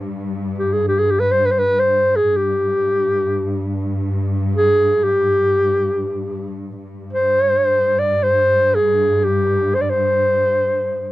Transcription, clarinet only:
0.58 0.75 G4 medium
0.73 0.86 G#4 medium
0.89 1.00 G4 medium
0.99 1.12 G#4 medium
1.11 1.21 G4 medium
1.20 1.33 B4 medium
1.31 1.47 C5 medium
1.46 1.53 B4 medium
1.51 1.60 C5 medium
1.59 1.81 B4 medium
1.79 2.18 C5 medium
2.16 2.38 G#4 medium
2.36 3.84 G4 medium
4.56 5.05 G#4 medium
5.04 6.54 G4 medium
7.13 8.01 C5 medium
7.99 8.25 D5 medium
8.23 8.76 C5 medium
8.75 9.26 G#4 medium
9.24 9.76 G4 medium
9.75 9.83 C5 medium
9.82 9.91 D5 medium
9.90 11.12 C5 medium

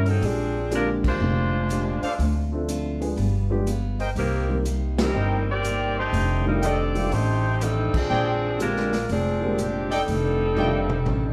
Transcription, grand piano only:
0.71 1.47 D3 medium
0.71 1.47 G#3 medium
0.71 1.47 A#3 medium
0.71 1.47 C4 medium
0.71 1.47 G4 medium
2.52 2.98 F3 medium
2.52 2.98 A3 soft
2.52 2.98 C4 medium
2.52 2.99 D4 medium
2.52 2.99 A4 medium
3.00 3.15 F3 medium
3.00 3.15 G#3 soft
3.00 3.16 B3 medium
3.00 3.16 D4 medium
3.00 3.16 G#4 medium
3.50 3.65 F3 medium
3.50 3.65 G#3 medium
3.50 3.65 B3 medium
3.50 3.65 D4 medium
3.50 3.66 G4 medium
4.49 4.63 D#3 medium
4.49 4.64 G3 soft
4.49 4.64 A#3 medium
4.49 4.64 C4 soft
4.49 4.64 G4 medium
4.97 5.13 D#3 medium
4.97 5.13 G3 soft
4.97 5.13 A#3 soft
4.97 5.13 C4 soft
4.97 5.14 G4 medium
6.45 6.60 D#3 medium
6.45 6.61 G3 medium
6.45 6.61 A3 medium
6.45 6.61 D4 medium
6.45 6.61 F4 medium
6.95 7.10 D#3 medium
6.95 7.10 G3 soft
6.95 7.10 A3 soft
6.95 7.11 D4 medium
6.95 7.11 F4 medium
8.59 8.89 D3 medium
8.59 8.89 G#3 medium
8.59 8.89 A#3 medium
8.59 8.89 C4 medium
8.59 8.90 G4 medium
9.41 9.56 D3 medium
9.41 9.57 G#3 medium
9.41 9.57 A#3 medium
9.41 9.57 C4 medium
9.41 9.57 G4 medium
10.56 10.86 D#3 medium
10.56 10.86 G3 medium
10.56 10.87 A3 medium
10.56 10.87 D4 medium
10.56 10.87 F4 medium

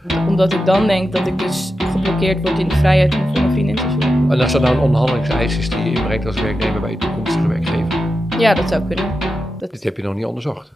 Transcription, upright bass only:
0.10 0.49 A1 medium
0.75 1.26 A1 medium
1.28 1.59 A1 medium
1.81 2.24 A1 medium
2.26 2.68 A1 medium
2.71 3.10 D2 medium
3.36 3.87 D2 medium
3.90 4.20 D2 medium
4.42 4.87 D2 medium
4.87 5.29 B1 medium
5.31 5.70 A1 medium
5.97 6.47 A1 medium
6.49 6.80 A1 medium
7.02 7.46 A1 medium
7.46 7.89 E2 medium
7.92 8.31 A1 medium
8.56 9.07 A1 medium
9.10 9.41 A1 medium

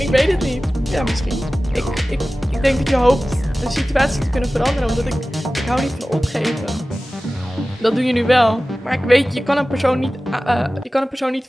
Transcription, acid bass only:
0.08 0.32 C#2 medium
0.30 0.39 D#2 loud
0.41 0.47 D#2 loud
0.63 0.70 D#3 loud
0.86 1.10 C#2 medium
1.08 1.18 D#2 loud
1.20 1.26 D#2 loud
1.42 1.48 D#3 loud
1.64 1.88 C#2 medium
1.87 1.96 D#2 loud
1.98 2.04 D#2 loud
2.20 2.26 D#3 loud
2.43 2.66 C#2 medium
2.65 2.74 D#2 loud
2.76 2.82 D#2 loud
2.99 3.05 D#3 loud
3.21 3.45 C#2 medium
3.44 3.53 D#2 loud
3.55 3.61 D#2 loud
3.77 3.83 D#3 loud
3.99 4.23 C#2 medium
4.22 4.31 D#2 loud
4.33 4.39 D#2 loud
4.55 4.62 D#3 loud
4.78 5.02 C#2 medium
5.00 5.09 D#2 medium
5.11 5.18 D#2 loud
5.34 5.40 D#3 loud
5.56 5.80 C#2 medium
5.78 5.88 D#2 loud
5.90 5.96 D#2 loud
6.12 6.18 D#3 loud
6.35 6.58 D#3 loud
6.57 6.63 D#2 medium
6.68 6.77 D#2 medium
6.90 6.97 G2 medium
7.13 7.19 G3 medium
7.35 7.59 F#2 medium
7.57 7.67 G2 loud
7.69 7.75 G2 loud
7.91 7.97 G3 loud
8.14 8.38 F#2 medium
8.36 8.45 G2 loud
8.47 8.53 G2 loud
8.69 8.76 G3 loud
8.92 9.16 F#2 medium
9.14 9.24 G2 loud
9.26 9.32 G2 loud
9.48 9.54 G3 loud
9.70 9.94 F#2 medium
9.93 10.02 G2 loud
10.04 10.10 G2 loud
10.26 10.32 G3 loud
10.49 10.72 F#2 medium
10.71 10.80 G2 loud

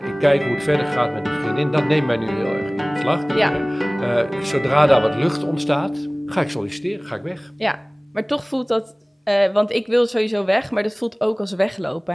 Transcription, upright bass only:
0.06 0.20 D2 medium
0.23 0.51 D2 medium
0.58 0.72 G2 medium
0.74 0.88 D2 medium
1.25 1.67 D2 loud
1.76 2.04 G1 medium
2.10 2.24 D2 medium
2.26 2.55 D2 medium
2.61 2.75 G2 medium
2.78 2.92 D2 medium
3.29 3.71 D2 medium
3.80 4.09 G1 loud
4.15 4.29 D2 medium
4.32 4.60 D2 medium
4.67 4.81 G2 medium
4.83 9.53 D2 medium

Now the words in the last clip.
Ik kijk hoe het verder gaat met de vriendin. Dat neemt mij nu heel erg in beslag. Die Ja. Eh, zodra daar wat lucht ontstaat, ga ik solliciteren, ga ik weg. Ja, maar toch voelt dat... eh, want ik wil sowieso weg, maar dat voelt ook als weglopen.